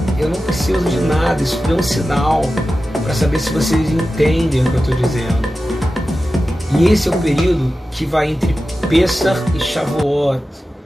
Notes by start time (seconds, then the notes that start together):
0.08 B1 B3 F#4 A4 D5, kick, low conga, shaker
0.22 low bongo, shaker
0.34 open hi-hat, shaker
0.48 B1, cross-stick, shaker
0.60 kick, high bongo, shaker
0.74 cross-stick, shaker
0.86 B2, open hi-hat, shaker
1.00 shaker
1.12 kick, low conga, shaker
1.26 cross-stick, shaker
1.38 open hi-hat, shaker
1.52 low bongo, shaker
1.64 kick, high bongo, shaker
1.79 B1, cross-stick, shaker
1.90 A1 A3 E4 G4 C5, open hi-hat, low conga, shaker
2.05 shaker
2.17 A1, kick, low conga, shaker
2.31 low bongo, shaker
2.43 open hi-hat, shaker
2.57 A1, cross-stick, shaker
2.69 kick, high bongo, shaker
2.83 shaker
2.95 A2, open hi-hat, shaker
3.09 shaker
3.21 kick, low conga, shaker
3.35 cross-stick, shaker
3.47 cross-stick, open hi-hat, shaker
3.61 low bongo, shaker
3.73 kick, high bongo, shaker
3.87 A1, shaker
3.99 A1, cross-stick, open hi-hat, low conga, shaker
4.13 shaker
4.25 D2 D3 D4 F#4, kick, low conga, shaker
4.39 low bongo, shaker
4.52 open hi-hat, shaker
4.66 D2, cross-stick, shaker
4.77 kick, high bongo, shaker
4.92 cross-stick, shaker
5.03 D3, open hi-hat, shaker
5.18 shaker
5.29 kick, low conga, shaker
5.44 cross-stick, shaker
5.56 open hi-hat, shaker
5.70 low bongo, shaker
5.82 kick, high bongo, shaker
5.96 D2, cross-stick, shaker
6.08 D2, open hi-hat, low conga, shaker
6.22 shaker
6.34 E2 E3 G4 F#5, kick, low conga, shaker
6.48 low bongo, shaker
6.60 open hi-hat, shaker
6.74 E2, shaker
6.86 kick, high bongo, shaker
7.01 shaker
7.12 E3, open hi-hat, shaker
7.26 shaker
7.38 kick, snare
8.43 B1 B3 F#4 A4 D5, kick, low conga, shaker
8.57 low bongo, shaker
8.69 open hi-hat, shaker
8.83 B1, cross-stick, shaker
8.95 kick, high bongo, shaker
9.09 cross-stick, shaker
9.21 B2, open hi-hat, shaker
9.35 shaker
9.47 kick, low conga, shaker
9.61 cross-stick, shaker
9.73 open hi-hat, shaker
9.87 low bongo, shaker
9.99 kick, high bongo, shaker